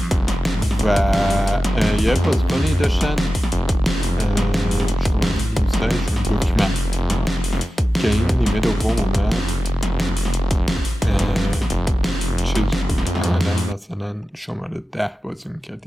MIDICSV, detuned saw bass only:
0, 0, Header, 1, 2, 480
1, 0, Start_track
1, 0, Tempo, 340909
1, 156, Time_signature, 4, 2, 24, 8
1, 19326, End_track
2, 0, Start_track
2, 0, Title_t, "Detuned saw bass"
2, 0, Program_c, 0, 39
2, 156, Note_on_c, 0, 29, 96
2, 617, Note_off_c, 0, 29, 0
2, 636, Note_on_c, 0, 29, 99
2, 856, Note_off_c, 0, 29, 0
2, 1115, Note_on_c, 0, 29, 96
2, 2296, Note_off_c, 0, 29, 0
2, 2316, Note_on_c, 0, 30, 99
2, 2777, Note_off_c, 0, 30, 0
2, 2796, Note_on_c, 0, 27, 98
2, 3017, Note_off_c, 0, 27, 0
2, 3035, Note_on_c, 0, 41, 98
2, 3976, Note_off_c, 0, 41, 0
2, 3996, Note_on_c, 0, 29, 96
2, 4457, Note_off_c, 0, 29, 0
2, 4476, Note_on_c, 0, 29, 101
2, 4697, Note_off_c, 0, 29, 0
2, 4956, Note_on_c, 0, 29, 97
2, 6137, Note_off_c, 0, 29, 0
2, 6156, Note_on_c, 0, 29, 98
2, 7337, Note_off_c, 0, 29, 0
2, 7355, Note_on_c, 0, 29, 102
2, 7576, Note_off_c, 0, 29, 0
2, 7836, Note_on_c, 0, 29, 95
2, 8297, Note_off_c, 0, 29, 0
2, 8316, Note_on_c, 0, 29, 96
2, 8537, Note_off_c, 0, 29, 0
2, 8795, Note_on_c, 0, 29, 99
2, 9976, Note_off_c, 0, 29, 0
2, 9996, Note_on_c, 0, 29, 99
2, 10696, Note_off_c, 0, 29, 0
2, 11436, Note_on_c, 0, 41, 96
2, 11657, Note_off_c, 0, 41, 0
2, 11676, Note_on_c, 0, 29, 94
2, 12137, Note_off_c, 0, 29, 0
2, 12156, Note_on_c, 0, 29, 98
2, 12377, Note_off_c, 0, 29, 0
2, 12637, Note_on_c, 0, 29, 98
2, 13817, Note_off_c, 0, 29, 0
2, 13836, Note_on_c, 0, 29, 99
2, 15017, Note_off_c, 0, 29, 0
2, 15036, Note_on_c, 0, 29, 98
2, 15257, Note_off_c, 0, 29, 0
2, 15516, Note_on_c, 0, 29, 94
2, 15977, Note_off_c, 0, 29, 0
2, 15995, Note_on_c, 0, 29, 98
2, 16216, Note_off_c, 0, 29, 0
2, 16476, Note_on_c, 0, 29, 97
2, 17657, Note_off_c, 0, 29, 0
2, 17676, Note_on_c, 0, 30, 103
2, 18137, Note_off_c, 0, 30, 0
2, 18156, Note_on_c, 0, 27, 98
2, 18377, Note_off_c, 0, 27, 0
2, 18397, Note_on_c, 0, 41, 96
2, 19326, Note_off_c, 0, 41, 0
2, 19326, End_track
0, 0, End_of_file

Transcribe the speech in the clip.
و یه بازیکنی داشتن شماره 19 شون لوکمن که این نیمه دوم اومد. چیز بود؟ عملا مثلا شماره ده بازی می‌کرد.